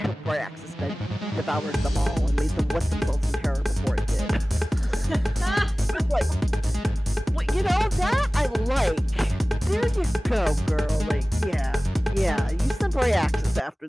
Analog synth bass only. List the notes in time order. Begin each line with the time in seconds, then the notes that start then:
1.95 G#1
2.38 G#1
2.81 D#2
3.23 A#1
3.66 G#1
4.08 G#1
4.51 D#2
4.93 F#1
5.36 G#1
5.79 G#1
6.21 D#2
6.64 A#1
7.06 G#1
7.49 G#1
7.91 F#1
8.34 G#1
8.76 G#1
9.19 G#1
9.61 D#2
10.04 A#1
10.47 G#1
10.89 G#1
11.32 D#2
11.74 F#1
12.17 G#1
12.59 G#1
13.02 D#2
13.44 A#1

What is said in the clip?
hope Bryaxis div- devoured them all and made them wet themselves in terror before it did. it's like, well, you know, that I like. There you go, girl. Like, yeah, yeah, you send Bryaxis after